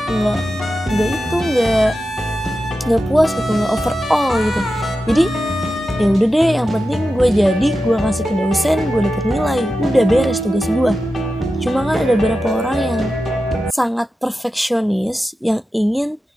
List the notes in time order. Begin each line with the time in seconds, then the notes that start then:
Already playing: A3 C#4 D#4
0.08 B1 F#3 A3 D#4 F#4 D#5, closed hi-hat
0.34 F#2 D#5, snare, closed hi-hat
0.60 F#3 A3 D#4 F#4 F#5, closed hi-hat
0.86 A1 B3 C4 G4 A5, kick, closed hi-hat
1.12 E3 A3 C4 G4, closed hi-hat
1.26 E2
1.39 G5, snare, closed hi-hat
1.65 A1 E3 A3 C4 G4, kick, closed hi-hat
1.86 G#5
1.92 A5, closed hi-hat
2.18 A1 E3 A3 C4 G4, closed hi-hat
2.44 B1, snare, closed hi-hat
2.71 E3 A3 C4 G4, closed hi-hat
2.97 E1 G3 D4 F#4, kick, closed hi-hat
3.24 B3 D4 G4 E5, closed hi-hat
3.38 B1
3.51 snare, closed hi-hat
3.77 E1 B3 D4 G4, kick, closed hi-hat
4.03 D5, closed hi-hat
4.30 E1 B3 D4 G4 B4, closed hi-hat
4.56 B1, snare, closed hi-hat
4.82 B3 D4 G4 E5, closed hi-hat
5.09 B1 A3 C#4 D#4 D#5, kick, closed hi-hat
5.35 F#3 A3 D#4, closed hi-hat
5.49 F#2
5.62 snare, closed hi-hat
5.88 B1 F#3 A3 D#4, kick, closed hi-hat
6.15 closed hi-hat
6.41 B2 F#3 A3 D#4, closed hi-hat
6.66 A2 A5, snare, closed hi-hat
6.93 F#2 F#3 A3 D#4, closed hi-hat
7.19 E2 G3 D4 F#4, kick, crash
7.46 B3 D4 G4 D5, closed hi-hat
7.60 B1
7.72 snare, closed hi-hat
7.98 E2 B3 D4 G4, kick, closed hi-hat
8.25 A4, closed hi-hat
8.51 E2 B3 D4 G4, closed hi-hat
8.77 B1 A4, snare, closed hi-hat
9.04 B3 D4 G4, closed hi-hat
9.30 E2 G3 D4 G4 F#5, kick, closed hi-hat
9.57 B3 D4 G4, closed hi-hat
9.70 B1
9.83 E4, snare, closed hi-hat
10.09 E2 B3 D4 E4 G4, kick, closed hi-hat
10.37 closed hi-hat
10.62 E2 B3 D4 G4, closed hi-hat
10.88 B1, snare, closed hi-hat
11.15 B3 D4 G4, closed hi-hat
11.40 E2 G3 D4 F#4, kick, closed hi-hat
11.67 B3 D4 G4, closed hi-hat
11.81 B1
11.94 B4 D5, snare, closed hi-hat
12.19 E2 B3 D4 G4 B4 D5, kick, closed hi-hat
12.46 B4 D5, closed hi-hat
12.72 E2 B3 D4 G4 E5, closed hi-hat
12.99 B1 G4 E5, snare, closed hi-hat
13.25 B3 D4 G4 E5, closed hi-hat
13.51 E2 F#3 G3 D4 B4, kick, closed hi-hat
13.55 G5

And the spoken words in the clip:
nggak nggak itu nggak nggak puas gitu nggak overall gitu jadi ya udah deh yang penting gue jadi gue kasih ke dosen gue dapet nilai udah beres tugas gue cuma kan ada beberapa orang yang sangat perfeksionis yang ingin